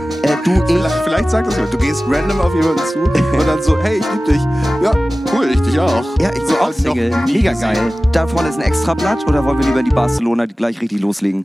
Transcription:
Already playing: upright bass D#2, clarinet D#4, flugelhorn A#4
0.10 snare
0.26 accordion A#3 D#4 F#4, snare
0.55 upright bass A#1, flugelhorn C#5, kick
0.87 accordion A#3 D#4 F#4, flugelhorn D#5, snare
1.17 upright bass D#2, kick
1.22 flugelhorn F#4
1.49 upright bass A#1, accordion A#3 D#4 F#4, snare
1.53 flugelhorn A#4
1.65 snare
1.79 upright bass G#1, clarinet F#4, kick, snare
1.84 flugelhorn G#4
1.96 snare
2.12 upright bass F#1, accordion A#3 D#4 F#4, snare
2.17 flugelhorn G#4
2.28 snare
2.42 upright bass F2, clarinet F4, kick
2.47 flugelhorn A#4
2.61 snare
2.75 accordion A#3 C4 F4, flugelhorn C5, snare
3.05 upright bass C2, flugelhorn C#5, kick
3.38 accordion A#3 C4 F4, flugelhorn C5, snare
3.68 upright bass F2, clarinet D#4, flugelhorn C5, kick
4.00 accordion A3 C4 F4, snare
4.04 flugelhorn A4
4.30 upright bass C2, flugelhorn F4, kick
4.62 accordion A3 C4 F4, flugelhorn A4, snare
4.92 upright bass A#1, clarinet C#4, flugelhorn A#4, kick
5.09 snare
5.25 accordion A#3 C#4 F4, flugelhorn C5, snare
5.40 flugelhorn F4
5.54 upright bass F2, flugelhorn G#4, kick
5.73 flugelhorn F#4
5.86 accordion A#3 C#4 F4, snare
6.03 flugelhorn G#4
6.16 upright bass A#1, flugelhorn A#4, kick
6.48 accordion A#3 C#4 F4, snare
6.63 snare
6.79 upright bass F2, clarinet C4, kick
7.10 accordion A#3 C#4 F4, snare
7.25 snare
7.41 upright bass A#1, clarinet A#3, kick
7.46 flugelhorn F4
7.73 accordion A#3 D4 F4, snare
7.78 flugelhorn A4
7.88 snare
8.03 upright bass D2, flugelhorn A#4, kick
8.35 accordion A#3 D4 F4, flugelhorn G4, snare
8.66 upright bass D#2, clarinet D#4, flugelhorn A4, kick
8.98 accordion A#3 D#4 G4, flugelhorn G4, snare
9.28 upright bass A#1, flugelhorn G4, kick
9.61 accordion A#3 D#4 G4, snare
9.88 upright bass C2, clarinet D4, flugelhorn A4, kick

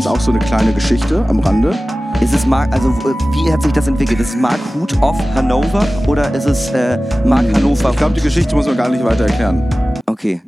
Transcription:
Already playing: clean electric guitar D#3 A3 B3 F#4, analog synth pad C#4 C#5, soft synth lead A5
0.15 analog synth bass A1, closed hi-hat, darbuka tek
0.39 snare, darbuka tek
0.59 snare, closed hi-hat, darbuka tek
0.84 snare
1.02 snare, closed hi-hat, darbuka tek
1.26 darbuka tek
1.42 clean electric guitar D#3 A3, kick, closed hi-hat, darbuka tek
1.47 clean electric guitar B3 F#4, soft synth lead G#5
1.71 soft synth lead F#5, snare
1.88 soft synth lead G#5, closed hi-hat, darbuka tek
2.13 analog synth bass B1, snare, darbuka tek
2.33 soft synth lead A5, snare, closed hi-hat, darbuka tek
2.57 darbuka dum
2.73 clean electric guitar D#3 A3, kick, closed hi-hat, darbuka tek
2.77 clean electric guitar B3, soft synth lead B5
2.81 clean electric guitar F#4
3.00 closed hi-hat, darbuka tek
3.19 analog synth bass C#2, closed hi-hat, darbuka tek
3.63 analog synth bass B1, closed hi-hat, darbuka tek
3.87 analog synth bass F#1, darbuka tek
4.06 closed hi-hat, darbuka tek
4.49 clean electric guitar D#3 A3 B3, snare, open hi-hat, darbuka tek
4.53 clean electric guitar G#4
4.74 darbuka tek
4.90 analog synth bass F#1, clean electric guitar C#3 F#3, analog synth pad B3 B4, kick, closed hi-hat, darbuka tek
4.95 clean electric guitar A3 E4, soft synth lead G#5
5.19 soft synth lead F#5, snare
5.36 closed hi-hat, darbuka tek
5.61 snare, darbuka tek
5.80 soft synth lead D#5, snare, open hi-hat, darbuka tek
6.04 kick, darbuka dum
6.21 clean electric guitar C#3 F#3, closed hi-hat, darbuka tek
6.26 clean electric guitar A3 E4, soft synth lead C#5
6.48 kick, darbuka tek
6.67 closed hi-hat, darbuka tek
6.91 darbuka dum
7.11 analog synth bass A1, closed hi-hat, darbuka tek
7.35 snare, darbuka tek
7.54 snare, closed hi-hat, darbuka tek
7.80 snare
7.97 snare, closed hi-hat, darbuka tek
8.22 darbuka tek
8.38 clean electric guitar C#3 F#3, kick, closed hi-hat, darbuka tek
8.43 clean electric guitar A3, soft synth lead D#5
8.47 clean electric guitar E4
8.67 soft synth lead E5, snare
8.85 closed hi-hat, darbuka tek
9.09 analog synth bass B1, snare, darbuka tek
9.28 soft synth lead F#5, snare, closed hi-hat, darbuka tek
9.53 darbuka dum
9.69 clean electric guitar C#3 F#3, kick, closed hi-hat, darbuka tek
9.74 clean electric guitar A3 E4
9.96 closed hi-hat, darbuka tek

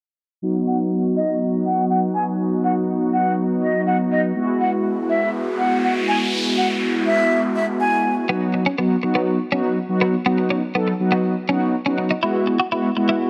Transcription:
0.42 analog polysynth F#3 B3 D#4 F#4
0.67 flute F#5
1.16 flute D#5
1.66 flute F#5
1.90 flute F#5
2.15 flute G#5
2.64 flute F#5
3.13 flute F#5
3.62 flute D#5
3.86 flute F#5
4.11 flute D#5
4.36 analog polysynth G#3 B3 E4 F#4, noise sweep
4.60 flute F#5
5.10 flute E5
5.59 flute F#5
5.84 flute F#5
6.08 flute G#5
6.57 flute F#5
7.06 flute E5
7.56 flute E5
7.80 flute G#5
8.29 analog polysynth F#3 B3 D#4 F#4, clean electric guitar B3
8.54 muted clean electric guitar stroke
8.66 clean electric guitar C#4
8.78 analog polysynth F#3 B3 D#4 F#4, clean electric guitar B3
9.03 analog polysynth F#3 B3 D#4 F#4, muted clean electric guitar stroke
9.15 clean electric guitar B3
9.52 analog polysynth F#3 B3 D#4 F#4, clean electric guitar C#4
9.89 analog polysynth F#3 B3 D#4 F#4
10.01 clean electric guitar B3
10.26 analog polysynth F#3 B3 D#4 F#4, clean electric guitar B3
10.38 muted clean electric guitar stroke
10.51 clean electric guitar C#4
10.75 analog polysynth F#3 B3 D#4 A4, clean electric guitar B3
10.88 muted clean electric guitar stroke
11.00 analog polysynth F#3 B3 D#4 F#4
11.12 clean electric guitar B3
11.49 analog polysynth F#3 B3 D#4 F#4, clean electric guitar C#4
11.86 analog polysynth F#3 B3 D#4 F#4, clean electric guitar C#4
11.98 muted clean electric guitar stroke
12.11 clean electric guitar D#4
12.23 analog polysynth G#3 B3 E4 F#4, clean electric guitar E4
12.47 muted clean electric guitar stroke
12.60 clean electric guitar F#4
12.72 analog polysynth G#3 B3 E4 F#4, clean electric guitar E4
12.97 analog polysynth G#3 B3 E4 F#4, muted clean electric guitar stroke
13.09 clean electric guitar E4

